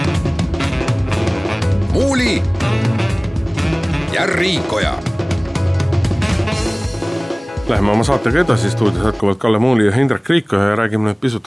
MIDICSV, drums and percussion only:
0, 0, Header, 1, 2, 480
1, 0, Start_track
1, 0, Tempo, 365854
1, 573, Time_signature, 4, 2, 24, 8
1, 12072, End_track
2, 0, Start_track
2, 0, Title_t, "Drums"
2, 94, Note_on_c, 9, 38, 119
2, 94, Note_on_c, 9, 42, 92
2, 223, Note_on_c, 9, 36, 98
2, 225, Note_off_c, 9, 38, 0
2, 225, Note_off_c, 9, 42, 0
2, 332, Note_on_c, 9, 38, 111
2, 332, Note_on_c, 9, 42, 85
2, 355, Note_off_c, 9, 36, 0
2, 463, Note_off_c, 9, 38, 0
2, 463, Note_off_c, 9, 42, 0
2, 463, Note_on_c, 9, 42, 41
2, 574, Note_on_c, 9, 36, 91
2, 575, Note_off_c, 9, 42, 0
2, 575, Note_on_c, 9, 42, 65
2, 705, Note_off_c, 9, 36, 0
2, 705, Note_off_c, 9, 42, 0
2, 705, Note_on_c, 9, 38, 108
2, 705, Note_on_c, 9, 42, 82
2, 815, Note_off_c, 9, 42, 0
2, 815, Note_on_c, 9, 42, 42
2, 836, Note_off_c, 9, 38, 0
2, 944, Note_on_c, 9, 36, 88
2, 946, Note_off_c, 9, 42, 0
2, 946, Note_on_c, 9, 42, 63
2, 1055, Note_off_c, 9, 42, 0
2, 1055, Note_on_c, 9, 38, 118
2, 1055, Note_on_c, 9, 42, 90
2, 1075, Note_off_c, 9, 36, 0
2, 1185, Note_off_c, 9, 42, 0
2, 1185, Note_on_c, 9, 42, 46
2, 1186, Note_off_c, 9, 38, 0
2, 1293, Note_off_c, 9, 42, 0
2, 1293, Note_on_c, 9, 36, 99
2, 1293, Note_on_c, 9, 42, 70
2, 1424, Note_on_c, 9, 38, 45
2, 1425, Note_off_c, 9, 36, 0
2, 1425, Note_off_c, 9, 42, 0
2, 1533, Note_off_c, 9, 38, 0
2, 1533, Note_on_c, 9, 38, 90
2, 1533, Note_on_c, 9, 42, 70
2, 1598, Note_off_c, 9, 38, 0
2, 1598, Note_off_c, 9, 42, 0
2, 1598, Note_on_c, 9, 38, 90
2, 1598, Note_on_c, 9, 42, 68
2, 1662, Note_off_c, 9, 38, 0
2, 1662, Note_off_c, 9, 42, 0
2, 1662, Note_on_c, 9, 38, 93
2, 1662, Note_on_c, 9, 42, 68
2, 1717, Note_off_c, 9, 38, 0
2, 1717, Note_off_c, 9, 42, 0
2, 1717, Note_on_c, 9, 38, 93
2, 1717, Note_on_c, 9, 42, 68
2, 1772, Note_off_c, 9, 38, 0
2, 1772, Note_off_c, 9, 42, 0
2, 1772, Note_on_c, 9, 38, 58
2, 1772, Note_on_c, 9, 42, 71
2, 1903, Note_off_c, 9, 38, 0
2, 1903, Note_on_c, 9, 38, 121
2, 1904, Note_off_c, 9, 42, 0
2, 2034, Note_off_c, 9, 38, 0
2, 2252, Note_on_c, 9, 42, 84
2, 2253, Note_on_c, 9, 36, 102
2, 2382, Note_on_c, 9, 38, 50
2, 2383, Note_off_c, 9, 42, 0
2, 2384, Note_off_c, 9, 36, 0
2, 2492, Note_on_c, 9, 42, 91
2, 2493, Note_on_c, 9, 36, 116
2, 2513, Note_off_c, 9, 38, 0
2, 2621, Note_on_c, 9, 38, 56
2, 2623, Note_off_c, 9, 42, 0
2, 2624, Note_off_c, 9, 36, 0
2, 2730, Note_on_c, 9, 42, 72
2, 2752, Note_off_c, 9, 38, 0
2, 2861, Note_off_c, 9, 42, 0
2, 2970, Note_on_c, 9, 38, 120
2, 2970, Note_on_c, 9, 42, 92
2, 3101, Note_off_c, 9, 38, 0
2, 3101, Note_off_c, 9, 42, 0
2, 3101, Note_on_c, 9, 38, 54
2, 3212, Note_on_c, 9, 42, 72
2, 3213, Note_on_c, 9, 36, 102
2, 3232, Note_off_c, 9, 38, 0
2, 3343, Note_on_c, 9, 38, 52
2, 3344, Note_off_c, 9, 36, 0
2, 3344, Note_off_c, 9, 42, 0
2, 3454, Note_on_c, 9, 42, 91
2, 3474, Note_off_c, 9, 38, 0
2, 3584, Note_on_c, 9, 38, 41
2, 3585, Note_off_c, 9, 42, 0
2, 3694, Note_on_c, 9, 42, 68
2, 3716, Note_off_c, 9, 38, 0
2, 3825, Note_off_c, 9, 42, 0
2, 3933, Note_on_c, 9, 38, 123
2, 3933, Note_on_c, 9, 42, 90
2, 4064, Note_on_c, 9, 36, 97
2, 4065, Note_off_c, 9, 38, 0
2, 4065, Note_off_c, 9, 42, 0
2, 4173, Note_on_c, 9, 42, 72
2, 4174, Note_off_c, 9, 36, 0
2, 4174, Note_on_c, 9, 36, 99
2, 4304, Note_off_c, 9, 42, 0
2, 4305, Note_off_c, 9, 36, 0
2, 4413, Note_on_c, 9, 42, 91
2, 4414, Note_on_c, 9, 36, 115
2, 4544, Note_off_c, 9, 42, 0
2, 4544, Note_on_c, 9, 38, 40
2, 4545, Note_off_c, 9, 36, 0
2, 4654, Note_on_c, 9, 46, 83
2, 4675, Note_off_c, 9, 38, 0
2, 4783, Note_on_c, 9, 38, 47
2, 4785, Note_off_c, 9, 46, 0
2, 4892, Note_off_c, 9, 38, 0
2, 4892, Note_on_c, 9, 38, 122
2, 4892, Note_on_c, 9, 42, 91
2, 5023, Note_off_c, 9, 38, 0
2, 5023, Note_off_c, 9, 42, 0
2, 5024, Note_on_c, 9, 42, 44
2, 5134, Note_on_c, 9, 36, 99
2, 5135, Note_off_c, 9, 42, 0
2, 5135, Note_on_c, 9, 42, 72
2, 5264, Note_on_c, 9, 38, 46
2, 5265, Note_off_c, 9, 36, 0
2, 5266, Note_off_c, 9, 42, 0
2, 5371, Note_on_c, 9, 42, 87
2, 5395, Note_off_c, 9, 38, 0
2, 5502, Note_off_c, 9, 42, 0
2, 5503, Note_on_c, 9, 38, 52
2, 5614, Note_off_c, 9, 38, 0
2, 5614, Note_on_c, 9, 38, 58
2, 5614, Note_on_c, 9, 42, 71
2, 5743, Note_off_c, 9, 38, 0
2, 5743, Note_on_c, 9, 38, 122
2, 5745, Note_off_c, 9, 42, 0
2, 5852, Note_off_c, 9, 38, 0
2, 5852, Note_on_c, 9, 38, 106
2, 5852, Note_on_c, 9, 42, 85
2, 5982, Note_off_c, 9, 38, 0
2, 5982, Note_off_c, 9, 42, 0
2, 5982, Note_on_c, 9, 38, 90
2, 5982, Note_on_c, 9, 42, 68
2, 6037, Note_off_c, 9, 38, 0
2, 6037, Note_off_c, 9, 42, 0
2, 6037, Note_on_c, 9, 38, 93
2, 6037, Note_on_c, 9, 42, 69
2, 6093, Note_off_c, 9, 38, 0
2, 6093, Note_off_c, 9, 42, 0
2, 6093, Note_on_c, 9, 38, 109
2, 6093, Note_on_c, 9, 42, 82
2, 6221, Note_off_c, 9, 42, 0
2, 6221, Note_on_c, 9, 42, 41
2, 6224, Note_off_c, 9, 38, 0
2, 6332, Note_off_c, 9, 42, 0
2, 6332, Note_on_c, 9, 42, 88
2, 6333, Note_on_c, 9, 36, 113
2, 6338, Note_on_c, 9, 54, 84
2, 6463, Note_off_c, 9, 42, 0
2, 6464, Note_off_c, 9, 36, 0
2, 6464, Note_on_c, 9, 38, 56
2, 6469, Note_off_c, 9, 54, 0
2, 6574, Note_on_c, 9, 42, 71
2, 6576, Note_on_c, 9, 54, 65
2, 6595, Note_off_c, 9, 38, 0
2, 6705, Note_off_c, 9, 42, 0
2, 6708, Note_off_c, 9, 54, 0
2, 6708, Note_on_c, 9, 38, 37
2, 6811, Note_off_c, 9, 38, 0
2, 6811, Note_on_c, 9, 38, 116
2, 6812, Note_off_c, 9, 38, 0
2, 6812, Note_on_c, 9, 38, 119
2, 6812, Note_on_c, 9, 42, 91
2, 6815, Note_on_c, 9, 54, 82
2, 6943, Note_off_c, 9, 38, 0
2, 6943, Note_off_c, 9, 42, 0
2, 6943, Note_on_c, 9, 38, 54
2, 6946, Note_off_c, 9, 54, 0
2, 7054, Note_on_c, 9, 36, 98
2, 7054, Note_on_c, 9, 42, 73
2, 7061, Note_on_c, 9, 54, 69
2, 7074, Note_off_c, 9, 38, 0
2, 7184, Note_on_c, 9, 38, 53
2, 7185, Note_off_c, 9, 36, 0
2, 7185, Note_off_c, 9, 42, 0
2, 7192, Note_off_c, 9, 54, 0
2, 7291, Note_on_c, 9, 54, 88
2, 7292, Note_on_c, 9, 42, 89
2, 7315, Note_off_c, 9, 38, 0
2, 7423, Note_off_c, 9, 42, 0
2, 7423, Note_off_c, 9, 54, 0
2, 7423, Note_on_c, 9, 38, 41
2, 7423, Note_on_c, 9, 42, 42
2, 7534, Note_off_c, 9, 42, 0
2, 7534, Note_on_c, 9, 42, 69
2, 7539, Note_on_c, 9, 54, 67
2, 7554, Note_off_c, 9, 38, 0
2, 7665, Note_off_c, 9, 42, 0
2, 7670, Note_off_c, 9, 54, 0
2, 7769, Note_on_c, 9, 38, 127
2, 7773, Note_off_c, 9, 38, 0
2, 7773, Note_on_c, 9, 38, 121
2, 7773, Note_on_c, 9, 42, 94
2, 7775, Note_on_c, 9, 54, 91
2, 7903, Note_off_c, 9, 38, 0
2, 7903, Note_on_c, 9, 38, 59
2, 7904, Note_off_c, 9, 42, 0
2, 7904, Note_on_c, 9, 36, 99
2, 7906, Note_off_c, 9, 54, 0
2, 8013, Note_off_c, 9, 38, 0
2, 8013, Note_on_c, 9, 38, 106
2, 8013, Note_on_c, 9, 54, 82
2, 8015, Note_off_c, 9, 38, 0
2, 8015, Note_on_c, 9, 38, 107
2, 8015, Note_on_c, 9, 42, 86
2, 8035, Note_off_c, 9, 36, 0
2, 8144, Note_off_c, 9, 42, 0
2, 8144, Note_off_c, 9, 54, 0
2, 8144, Note_on_c, 9, 42, 40
2, 8146, Note_off_c, 9, 38, 0
2, 8246, Note_on_c, 9, 54, 76
2, 8254, Note_on_c, 9, 36, 91
2, 8255, Note_off_c, 9, 42, 0
2, 8255, Note_on_c, 9, 42, 63
2, 8262, Note_on_c, 9, 38, 97
2, 8377, Note_off_c, 9, 54, 0
2, 8384, Note_off_c, 9, 38, 0
2, 8384, Note_off_c, 9, 42, 0
2, 8384, Note_on_c, 9, 38, 112
2, 8384, Note_on_c, 9, 42, 84
2, 8385, Note_off_c, 9, 36, 0
2, 8495, Note_off_c, 9, 42, 0
2, 8495, Note_on_c, 9, 42, 42
2, 8495, Note_on_c, 9, 54, 71
2, 8516, Note_off_c, 9, 38, 0
2, 8624, Note_on_c, 9, 36, 89
2, 8625, Note_off_c, 9, 42, 0
2, 8625, Note_on_c, 9, 42, 65
2, 8626, Note_off_c, 9, 54, 0
2, 8730, Note_on_c, 9, 38, 127
2, 8734, Note_on_c, 9, 54, 87
2, 8735, Note_off_c, 9, 38, 0
2, 8735, Note_off_c, 9, 42, 0
2, 8735, Note_on_c, 9, 38, 120
2, 8735, Note_on_c, 9, 42, 90
2, 8755, Note_off_c, 9, 36, 0
2, 8865, Note_off_c, 9, 54, 0
2, 8866, Note_off_c, 9, 38, 0
2, 8866, Note_off_c, 9, 42, 0
2, 8866, Note_on_c, 9, 42, 44
2, 8966, Note_on_c, 9, 54, 74
2, 8974, Note_off_c, 9, 42, 0
2, 8974, Note_on_c, 9, 36, 101
2, 8974, Note_on_c, 9, 42, 71
2, 9097, Note_off_c, 9, 54, 0
2, 9105, Note_off_c, 9, 36, 0
2, 9105, Note_off_c, 9, 42, 0
2, 9106, Note_on_c, 9, 38, 45
2, 9206, Note_on_c, 9, 54, 76
2, 9213, Note_off_c, 9, 38, 0
2, 9213, Note_on_c, 9, 38, 90
2, 9213, Note_on_c, 9, 42, 70
2, 9279, Note_off_c, 9, 38, 0
2, 9279, Note_off_c, 9, 42, 0
2, 9279, Note_on_c, 9, 38, 92
2, 9279, Note_on_c, 9, 42, 70
2, 9337, Note_off_c, 9, 54, 0
2, 9344, Note_off_c, 9, 38, 0
2, 9344, Note_off_c, 9, 42, 0
2, 9344, Note_on_c, 9, 38, 92
2, 9344, Note_on_c, 9, 42, 71
2, 9399, Note_off_c, 9, 38, 0
2, 9399, Note_off_c, 9, 42, 0
2, 9399, Note_on_c, 9, 38, 94
2, 9399, Note_on_c, 9, 42, 67
2, 9448, Note_on_c, 9, 54, 63
2, 9454, Note_off_c, 9, 38, 0
2, 9454, Note_off_c, 9, 42, 0
2, 9454, Note_on_c, 9, 38, 58
2, 9454, Note_on_c, 9, 42, 70
2, 9579, Note_off_c, 9, 54, 0
2, 9584, Note_off_c, 9, 38, 0
2, 9584, Note_on_c, 9, 38, 121
2, 9585, Note_off_c, 9, 42, 0
2, 9687, Note_off_c, 9, 38, 0
2, 9687, Note_on_c, 9, 38, 118
2, 9701, Note_on_c, 9, 54, 92
2, 9818, Note_off_c, 9, 38, 0
2, 9832, Note_off_c, 9, 54, 0
2, 9934, Note_on_c, 9, 36, 107
2, 9934, Note_on_c, 9, 42, 83
2, 9937, Note_on_c, 9, 54, 72
2, 10064, Note_on_c, 9, 38, 52
2, 10065, Note_off_c, 9, 36, 0
2, 10065, Note_off_c, 9, 42, 0
2, 10067, Note_off_c, 9, 38, 0
2, 10067, Note_on_c, 9, 38, 60
2, 10068, Note_off_c, 9, 54, 0
2, 10174, Note_on_c, 9, 36, 115
2, 10174, Note_on_c, 9, 42, 90
2, 10176, Note_on_c, 9, 54, 78
2, 10198, Note_off_c, 9, 38, 0
2, 10305, Note_off_c, 9, 36, 0
2, 10305, Note_off_c, 9, 42, 0
2, 10305, Note_on_c, 9, 38, 58
2, 10307, Note_off_c, 9, 54, 0
2, 10416, Note_on_c, 9, 42, 74
2, 10420, Note_on_c, 9, 54, 67
2, 10436, Note_off_c, 9, 38, 0
2, 10546, Note_on_c, 9, 38, 40
2, 10547, Note_off_c, 9, 42, 0
2, 10551, Note_off_c, 9, 54, 0
2, 10654, Note_off_c, 9, 38, 0
2, 10654, Note_on_c, 9, 38, 121
2, 10654, Note_on_c, 9, 42, 92
2, 10658, Note_on_c, 9, 54, 82
2, 10662, Note_off_c, 9, 38, 0
2, 10662, Note_on_c, 9, 38, 124
2, 10785, Note_off_c, 9, 38, 0
2, 10785, Note_off_c, 9, 42, 0
2, 10785, Note_on_c, 9, 38, 53
2, 10789, Note_off_c, 9, 54, 0
2, 10895, Note_on_c, 9, 36, 101
2, 10896, Note_on_c, 9, 42, 72
2, 10898, Note_on_c, 9, 54, 73
2, 10916, Note_off_c, 9, 38, 0
2, 11026, Note_off_c, 9, 36, 0
2, 11026, Note_on_c, 9, 38, 51
2, 11027, Note_off_c, 9, 42, 0
2, 11029, Note_off_c, 9, 54, 0
2, 11135, Note_on_c, 9, 42, 91
2, 11138, Note_on_c, 9, 54, 83
2, 11157, Note_off_c, 9, 38, 0
2, 11263, Note_off_c, 9, 42, 0
2, 11263, Note_on_c, 9, 42, 47
2, 11266, Note_on_c, 9, 38, 42
2, 11270, Note_off_c, 9, 54, 0
2, 11369, Note_off_c, 9, 38, 0
2, 11369, Note_on_c, 9, 38, 106
2, 11373, Note_on_c, 9, 54, 84
2, 11374, Note_off_c, 9, 42, 0
2, 11374, Note_on_c, 9, 42, 71
2, 11500, Note_off_c, 9, 38, 0
2, 11502, Note_off_c, 9, 54, 0
2, 11502, Note_on_c, 9, 54, 84
2, 11503, Note_on_c, 9, 38, 109
2, 11506, Note_off_c, 9, 42, 0
2, 11612, Note_off_c, 9, 38, 0
2, 11612, Note_on_c, 9, 38, 100
2, 11613, Note_off_c, 9, 54, 0
2, 11613, Note_on_c, 9, 54, 80
2, 11615, Note_off_c, 9, 38, 0
2, 11615, Note_on_c, 9, 38, 119
2, 11615, Note_on_c, 9, 42, 93
2, 11744, Note_off_c, 9, 54, 0
2, 11744, Note_on_c, 9, 36, 102
2, 11746, Note_off_c, 9, 38, 0
2, 11746, Note_off_c, 9, 42, 0
2, 11747, Note_on_c, 9, 38, 102
2, 11753, Note_on_c, 9, 54, 83
2, 11850, Note_off_c, 9, 54, 0
2, 11850, Note_on_c, 9, 54, 81
2, 11853, Note_on_c, 9, 42, 73
2, 11854, Note_off_c, 9, 36, 0
2, 11854, Note_on_c, 9, 36, 99
2, 11857, Note_off_c, 9, 38, 0
2, 11857, Note_on_c, 9, 38, 111
2, 11981, Note_off_c, 9, 54, 0
2, 11983, Note_off_c, 9, 38, 0
2, 11983, Note_on_c, 9, 38, 103
2, 11984, Note_off_c, 9, 38, 0
2, 11984, Note_off_c, 9, 42, 0
2, 11984, Note_on_c, 9, 38, 42
2, 11985, Note_off_c, 9, 36, 0
2, 11986, Note_on_c, 9, 54, 87
2, 12072, Note_off_c, 9, 38, 0
2, 12072, Note_off_c, 9, 54, 0
2, 12072, End_track
0, 0, End_of_file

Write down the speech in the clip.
muuli ja Riikoja Läheme oma saatega edasi, stuudios jätkuvalt Kalle Muuli ja Hindrek Riikoja ja räägime nüüd pisut